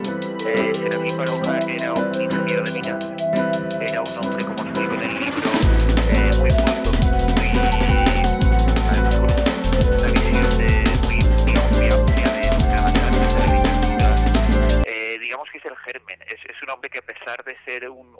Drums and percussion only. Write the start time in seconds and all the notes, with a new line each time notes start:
0.04 closed hi-hat
0.22 closed hi-hat
0.39 closed hi-hat
0.57 closed hi-hat
0.74 closed hi-hat
0.92 closed hi-hat
1.09 closed hi-hat
1.26 open hi-hat
1.35 closed hi-hat
1.44 closed hi-hat
1.61 closed hi-hat
1.79 closed hi-hat
1.96 closed hi-hat
2.14 closed hi-hat
2.31 closed hi-hat
2.48 closed hi-hat
2.66 open hi-hat
2.75 closed hi-hat
2.83 closed hi-hat
3.01 closed hi-hat
3.18 closed hi-hat
3.36 closed hi-hat
3.53 closed hi-hat
3.71 closed hi-hat
3.88 closed hi-hat
4.06 open hi-hat
4.14 closed hi-hat
4.23 closed hi-hat
4.32 closed hi-hat
4.40 closed hi-hat
4.58 closed hi-hat
4.75 closed hi-hat
5.45 snare
5.54 snare
5.62 kick, closed hi-hat
5.72 snare
5.80 closed hi-hat
5.89 snare
5.97 snare, closed hi-hat
6.07 snare
6.14 closed hi-hat
6.24 snare
6.32 closed hi-hat
6.50 kick, snare, closed hi-hat
6.58 snare
6.67 snare, closed hi-hat
6.84 closed hi-hat, open hi-hat
6.93 snare
7.02 kick, closed hi-hat
7.11 snare
7.19 closed hi-hat
7.28 snare
7.37 snare, closed hi-hat
7.46 closed hi-hat
7.54 snare, closed hi-hat
7.63 snare, closed hi-hat
7.72 closed hi-hat
7.80 snare, closed hi-hat
7.89 kick, closed hi-hat
7.98 closed hi-hat
8.06 snare, closed hi-hat
8.15 snare, closed hi-hat
8.24 snare, closed hi-hat, open hi-hat
8.33 closed hi-hat
8.41 kick, closed hi-hat
8.50 snare
8.59 closed hi-hat
8.68 snare
8.76 snare, closed hi-hat
8.86 snare
8.94 closed hi-hat
9.03 snare
9.11 closed hi-hat
9.28 kick, snare, closed hi-hat
9.38 snare
9.46 snare, closed hi-hat
9.64 closed hi-hat, open hi-hat
9.73 snare, closed hi-hat
9.81 kick, closed hi-hat
9.90 snare
9.98 closed hi-hat
10.07 snare
10.16 snare, closed hi-hat
10.25 closed hi-hat
10.33 closed hi-hat
10.42 snare
10.51 closed hi-hat
10.68 kick, snare, closed hi-hat
10.86 snare, closed hi-hat
10.95 kick, snare, closed hi-hat
11.03 snare, closed hi-hat, open hi-hat
11.12 closed hi-hat
11.20 kick, closed hi-hat
11.29 snare
11.38 closed hi-hat
11.47 snare
11.56 snare, closed hi-hat
11.65 snare
11.73 closed hi-hat
11.82 snare
11.91 closed hi-hat
12.07 kick, snare, closed hi-hat
12.17 snare
12.25 snare, closed hi-hat
12.43 closed hi-hat, open hi-hat
12.51 snare, closed hi-hat
12.59 kick, closed hi-hat
12.68 snare
12.78 closed hi-hat
12.87 snare
12.95 snare, closed hi-hat
13.04 closed hi-hat
13.12 snare, closed hi-hat
13.21 snare, closed hi-hat
13.29 closed hi-hat
13.38 snare, closed hi-hat
13.47 kick, closed hi-hat
13.56 closed hi-hat
13.64 snare, closed hi-hat
13.73 snare, closed hi-hat
13.82 snare, closed hi-hat, open hi-hat
13.91 closed hi-hat
14.00 kick, closed hi-hat
14.09 snare
14.17 closed hi-hat
14.26 snare
14.34 snare, closed hi-hat
14.44 snare
14.51 closed hi-hat
14.61 snare
14.69 closed hi-hat